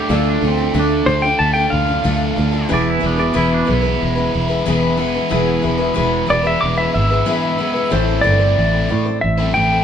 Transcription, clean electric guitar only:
0.00 G4
0.15 A4
0.30 D4
0.48 C4
0.80 D4
2.74 D5
2.90 E4
3.06 D4
3.20 D5
3.37 E4
3.54 D4
3.73 E4

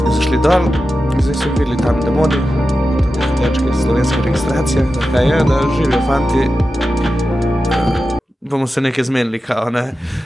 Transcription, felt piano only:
Already playing: D#3 G3 A#3 D4
0.03 D#3 G3
0.08 A#3 D#4
0.70 D#3 G3
0.75 A#3 D4
1.83 D#3 G3
1.88 A#3 D4
2.50 D#3 G3
2.55 A#3 D4
3.10 D#3 G3
3.15 A#3 D4
3.62 D#3 G3
3.67 A#3 D#4
4.31 D#3 G3
4.36 A#3 D4
5.22 D#3 G3 A#3
5.27 D4
5.43 F3 G#3
5.48 C4 D4
6.11 F3 G#3
6.16 C4 D4
6.71 F3 G#3
6.77 C4 D4
7.23 F3 G#3
7.28 C4 F4
7.91 F3 G#3
7.97 C4 D4

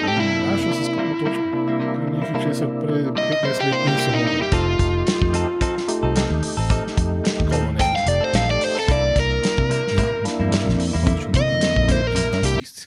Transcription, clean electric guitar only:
0.03 C4 D#4 A4
0.16 C3 G3 A#3 E4
0.31 muted clean electric guitar stroke
0.44 muted clean electric guitar stroke
0.71 muted clean electric guitar stroke
0.98 C3 G3 A#3 E4
1.13 muted clean electric guitar stroke
1.25 C3 G3 A#3 E4
1.41 muted clean electric guitar stroke
1.53 muted clean electric guitar stroke
1.68 G3 A#3 E4
1.80 C3 G3 A#3 E4
1.95 muted clean electric guitar stroke
2.07 muted clean electric guitar stroke
2.22 G3 A#3 E4
2.34 C3 G3 A#3 E4
2.49 muted clean electric guitar stroke
2.62 muted clean electric guitar stroke
2.89 muted clean electric guitar stroke
3.16 C3 G3 A#3 E4
3.31 muted clean electric guitar stroke
3.43 C3 G3 A#3 E4
3.58 muted clean electric guitar stroke
3.71 muted clean electric guitar stroke
3.85 G3 A#3 E4
3.97 C3 G3 A#3 E4
4.12 muted clean electric guitar stroke
4.25 muted clean electric guitar stroke
4.40 G3 A#3 E4
4.52 F3 C4 D#4 A4
4.67 muted clean electric guitar stroke
4.79 muted clean electric guitar stroke
5.07 muted clean electric guitar stroke
5.33 F3 C4 D#4 A4
5.48 muted clean electric guitar stroke
5.61 F3 C4 D#4 A4
5.76 muted clean electric guitar stroke
5.88 muted clean electric guitar stroke
6.03 C4 D#4 A4
6.15 F3 C4 D#4 A4
6.30 muted clean electric guitar stroke
6.43 muted clean electric guitar stroke
6.57 C4 D#4 A4
6.70 F3 C4 D#4 A4
6.85 muted clean electric guitar stroke
6.97 muted clean electric guitar stroke
7.24 muted clean electric guitar stroke
7.51 F3 C4 D#4 A4
7.67 muted clean electric guitar stroke
7.78 F3 C4 D#4 A4
7.94 muted clean electric guitar stroke
8.06 muted clean electric guitar stroke
8.21 C4 D#4 A4
8.33 F3 C4 D#4 A4
8.48 muted clean electric guitar stroke
8.61 muted clean electric guitar stroke
8.75 C4 D#4 A4
8.87 C3 G3 A#3 E4
9.03 muted clean electric guitar stroke
9.15 muted clean electric guitar stroke
9.43 muted clean electric guitar stroke
9.70 C3 G3 A#3 E4
9.85 muted clean electric guitar stroke
9.97 C3 G3 A#3 E4
10.13 muted clean electric guitar stroke
10.25 muted clean electric guitar stroke
10.40 G3 A#3 E4
10.51 C3 G3 A#3 E4
10.67 muted clean electric guitar stroke
10.79 muted clean electric guitar stroke
10.93 G3 A#3 E4
11.05 C3 G3 A#3 E4
11.21 muted clean electric guitar stroke
11.33 muted clean electric guitar stroke
11.61 muted clean electric guitar stroke
11.88 C3 G3 A#3 E4
12.03 muted clean electric guitar stroke
12.15 C3 G3 A#3 E4
12.30 muted clean electric guitar stroke
12.43 muted clean electric guitar stroke

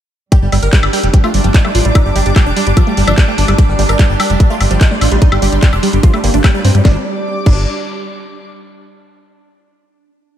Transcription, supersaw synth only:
0.32 G4
0.42 G3
0.52 G3
0.63 A#4
0.73 G3
0.83 G3
0.93 G4
1.03 G3
1.14 G3
1.24 F4
1.34 G3
1.44 G3
1.54 D#4
1.65 G3
1.75 F4
1.85 G3
1.95 D#4
2.05 G3
2.16 G4
2.26 G3
2.36 G3
2.46 D4
2.56 G3
2.67 G3
2.77 F4
2.87 G3
2.97 G3
3.07 D4
3.18 G3
3.28 G3
3.38 D4
3.48 G3
3.59 G4
3.69 G3
3.79 G3
3.89 A#4
3.99 G3
4.10 G3
4.20 G4
4.30 G3
4.40 G3
4.50 F4
4.61 G3
4.71 G3
4.81 D#4
4.91 G3
5.01 F4
5.11 G3
5.22 D#4
5.32 G3
5.42 G4
5.52 G3
5.62 G3
5.73 D4
5.83 G3
5.93 G3
6.03 F4
6.14 G3
6.24 G3
6.34 D4
6.44 G3
6.54 G3
6.65 C4
6.75 G3
6.85 D4
7.46 D4

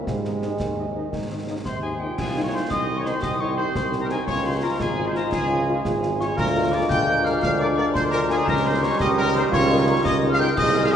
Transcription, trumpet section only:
0.26 D#5
0.42 D#5
0.78 D#5
0.96 D#5
1.31 D#5
1.49 D#5
1.65 C5
1.83 G#4 D#5
2.02 G4 D#5
2.19 G#4
2.46 C#5
2.54 C5
2.71 D#5
2.99 C#5
3.07 C5
3.24 D#5
3.41 C#5
3.57 C5
3.75 C5
4.02 A#4
4.09 G#4
4.26 C#5
4.44 C5
4.62 A#4
4.80 G#4
5.07 C5
5.15 A#4
5.32 G#4
6.21 C#5
6.37 A#4
6.72 D5
6.89 G5
7.24 F5
7.41 F5
7.59 D5
7.77 D5
7.94 C5
8.11 A#4
8.31 G#4
8.47 A#4
8.65 C5
8.82 C#5
9.00 D#5
9.18 A#4
9.35 C5
9.52 C#5
10.05 D#5
10.32 F5
10.39 G5
10.57 D#5
10.84 F5
10.90 D#5

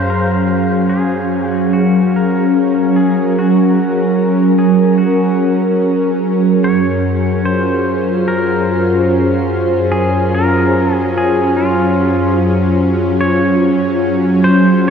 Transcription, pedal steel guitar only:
0.10 A#4
0.90 G#4
1.50 F#4
1.73 F#4
2.16 A#4
2.96 G#4
3.39 F#4
4.59 G#4
4.98 F#4
6.64 C#5
7.45 C5
8.28 A#4
9.92 G#4
10.35 A#4
10.95 G#4
11.18 G#4
11.57 F4
13.21 C#5
14.44 C5

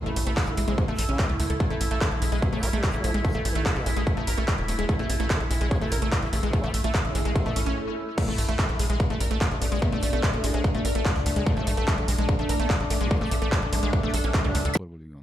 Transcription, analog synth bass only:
0.06 A1
0.16 A1
0.27 A1
0.47 A1
0.57 A1
0.68 A1
0.88 A1
0.99 A1
1.09 A1
1.29 C#2
1.40 C#2
1.50 C#2
1.70 A1
1.81 A1
1.91 A1
2.12 A#1
2.22 A#1
2.32 A#1
2.53 A1
2.63 A1
2.73 A1
2.94 A1
3.04 A1
3.14 A1
3.35 A1
3.45 A1
3.55 A1
3.76 A1
3.86 A1
3.96 A1
4.17 A1
4.27 A1
4.38 A1
4.58 E1
4.68 E1
4.79 E1
4.99 A1
5.10 A1
5.20 A1
5.40 A#1
5.51 A#1
5.61 A#1
5.81 A1
5.92 A1
6.02 A1
6.23 A1
6.33 A1
6.43 A1
6.64 A1
6.74 A1
6.84 A1
7.05 A1
7.15 A1
7.25 A1
7.46 A1
7.56 A1
7.66 A1
8.28 A1
8.38 A1
8.49 A1
8.69 A#1
8.79 A#1
8.90 A#1
9.10 A1
9.20 A1
9.31 A1
9.51 A1
9.62 A1
9.72 A1
9.92 A1
10.03 A1
10.13 A1
10.33 A1
10.44 A1
10.54 A1
10.75 A1
10.85 A1
10.95 A1
11.16 C#2
11.26 C#2
11.36 C#2
11.57 A1
11.67 A1
11.77 A1
11.98 A#1
12.08 A#1
12.18 A#1
12.39 A1
12.49 A1
12.59 A1
12.80 A1
12.90 A1
13.01 A1
13.21 A1
13.31 A1
13.42 A1
13.62 A1
13.73 A1
13.83 A1
14.03 A1
14.14 A1
14.24 A1
14.44 C#2
14.55 C#2
14.65 C#2

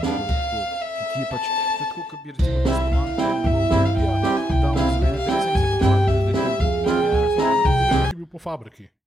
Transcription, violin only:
0.02 F5
0.81 E5
1.34 A5
2.42 C5
2.68 E5
2.93 F5
3.19 G5
3.46 E5
3.85 F5
3.98 G5
4.37 G#5
4.51 G5
4.76 F5
5.04 E5
5.16 F5
5.29 G5
5.55 G#5
5.82 G5
6.08 E5
6.34 E5
6.60 F5
6.87 G5
7.14 G#5
7.39 A#5
7.65 G5
8.04 G#5

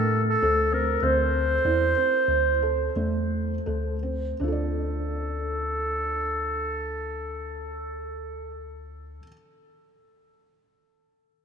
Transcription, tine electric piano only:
Already playing: A2
0.43 D2
1.03 D2
1.65 E2
2.29 D2
2.97 E2
3.67 D2
4.40 D2

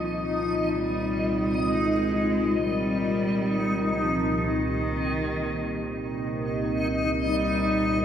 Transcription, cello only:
Already playing: F3
0.31 F3
0.77 G3
1.70 G#3
2.62 G3
4.02 F3
4.47 D#3
7.24 G3

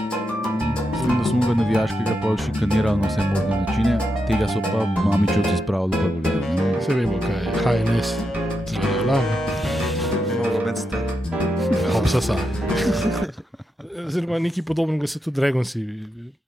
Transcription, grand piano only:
Already playing: A#5
0.11 G3 C4 D#4 C6
0.29 D6
0.45 B5
0.61 A#5
0.77 F#3 C4 D#4 A5
0.93 A#5
1.09 C6
1.25 A5
1.41 A#5
1.57 F3 A#3 D4 G#5
1.75 G5
1.90 F#5
2.07 F5
2.23 A#5
2.70 F3 G#3 C4
3.04 D#5
3.19 C#5
3.35 F3 G#3 B3 D5
3.52 F5
3.68 G5
3.85 E5
4.00 D#3 A#3 D4 F5
4.15 D#5
4.32 G5
4.49 F5
4.65 D#5
4.80 G5
4.97 C6
5.13 A5
5.28 F4 G#4 C5
5.44 F4 G#4 C5
5.92 E4 G#4 B4
6.25 E4 G#4 B4
6.57 A#3 D4 F4 G4
7.06 A#3 D4 F4 G4
7.45 A#3 D4 F4 G4
7.86 A#3 C#4 F4 G#4
8.36 C4 C#4 F4 G#4
8.75 B3 C#4 E4 G4
9.15 B3 D#4 F#4 A#4
9.64 B3 D#4 F#4 A#4
10.03 B3 D#4 F#4 A#4
10.44 A#3 D4 F4 A4
10.93 A#3 D4 F4 A4
11.32 A#3 D4 E4 G4
11.73 G#3 A#3 D#4 G4
12.21 G#3 A#3 D#4 G4
12.61 G#3 A#3 D#4 G4
13.02 G#3 C4 D4 F4

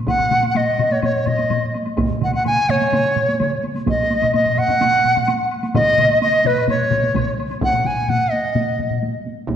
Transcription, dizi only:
0.08 F#5
0.50 F#5
0.57 D#5
0.92 C#5
1.04 C#5
1.28 D#5
2.24 F#5
2.35 F#5
2.47 G#5
2.70 C#5
3.90 D#5
4.34 D#5
4.58 F#5
5.75 D#5
6.22 D#5
6.46 B4
6.70 C#5
7.64 F#5
7.87 G#5
8.09 F#5
8.31 D#5

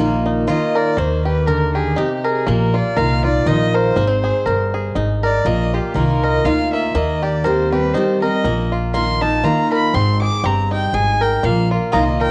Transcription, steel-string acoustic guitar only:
Already playing: A#2 D#3
0.00 A#3 D#4 F4
0.47 D#3 A#3 D#4 F4
0.98 D#3
1.48 D3
1.98 C3
2.48 A#2
2.96 D#3 A#3 D#4 F4
3.24 D#4 F4
3.46 D#3 A#3 D#4 F4
3.97 G#2
4.47 G2
4.96 G#2
5.46 A#2
5.94 D#3 A#3 D#4 F4
6.45 A#3 D#4 F4
6.95 D#3
7.44 D#3 G3 C4
7.72 G3 C4
7.95 D#3 G3 C4
8.23 G3 C4
8.45 A#2
8.94 D#3 A#3 D#4 F4
9.22 D#4 F4
9.44 D#3 A#3 D#4 F4
9.94 G#2
10.44 G2
10.94 G#2
11.44 A#2
11.93 D#3 A#3 D#4 F4

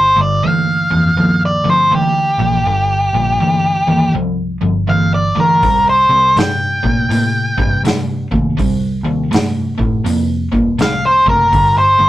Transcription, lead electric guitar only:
Already playing: C5
0.21 D5
0.47 F5
1.45 D5
1.70 C5
1.95 G4
4.89 F5
5.14 D5
5.40 A#4
5.89 C5
6.39 G5
10.82 F5
11.06 C5
11.29 A#4
11.78 C5

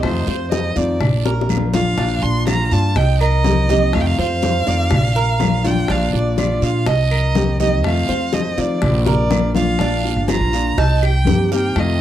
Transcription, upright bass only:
0.03 F2
0.27 F2
0.76 F2
1.00 A#1
1.98 A#1
2.23 A#1
2.72 G2
2.96 C2
3.94 F2
4.18 F2
4.67 F2
4.91 A#1
5.89 A#1
6.13 A#1
6.62 A#2
6.86 C2
7.84 F2
8.08 F2
8.58 F3
8.82 A#1
9.79 A#1
10.16 G1
10.40 A#1
10.78 C2
11.27 G2
11.76 F2

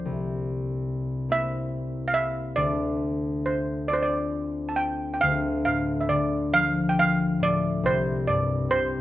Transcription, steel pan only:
Already playing: C5
1.32 E5
2.08 F5
2.14 E5
2.56 D5
3.46 C5
3.88 D5
3.93 C5
4.03 D5
4.69 A5
4.76 G5
5.14 G5
5.21 F5
5.65 F5
6.01 E5
6.09 D5
6.54 F5
6.89 G5
6.99 F5
7.43 D5
7.86 C5
8.28 D5
8.71 C5

